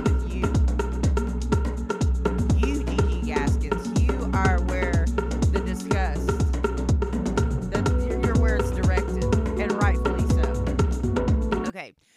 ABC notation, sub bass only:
X:1
M:4/4
L:1/16
Q:"Swing 16ths" 1/4=123
K:F#m
V:1 name="Sub bass" clef=bass
B,,,12- B,,,2 z2 | B,,,8- B,,,2 z A,,,3 z2 | B,,,12- B,,,2 z2 | B,,,8- B,,,2 z A,,,2 z F,,, z |
B,,,12- B,,,2 z2 | B,,,8- B,,,2 z A,,,3 z2 |]